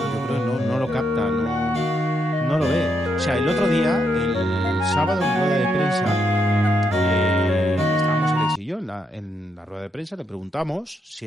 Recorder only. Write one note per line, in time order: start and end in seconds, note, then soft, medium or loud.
0.28 0.60 B4 medium
0.58 0.87 C#5 soft
0.88 1.48 A#4 medium
0.88 0.93 B4 medium
1.46 1.77 F#5 medium
1.76 2.34 F5 medium
2.33 2.61 D#5 medium
2.62 3.07 D5 medium
3.06 3.21 A#4 medium
3.19 3.36 C5 medium
3.35 3.50 G#4 medium
3.49 4.08 B4 medium
4.07 4.34 A#4 medium
4.34 4.41 C#5 medium
4.64 4.70 F5 medium
4.79 4.94 G#5 medium
4.92 5.07 A#5 medium
5.07 5.13 F#5 medium
5.21 5.37 G#5 loud
5.36 5.50 F#5 medium
5.50 5.56 F5 medium
5.64 5.70 G#5 medium
5.78 6.09 F#5 medium
6.07 6.63 F5 loud
6.64 6.91 F5 medium
6.64 6.68 F#5 medium
6.92 7.51 D#5 loud
7.49 7.78 C#5 loud
7.78 8.20 D#5 loud
8.22 8.35 F#5 medium
8.36 8.55 A#5 loud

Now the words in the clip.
Yo creo que no, no lo capta, no, no lo ve. O sea, el otro día, el sábado en rueda de prensa, eh, estábamos Alex y yo en la, en la rueda de prensa, le preguntamos si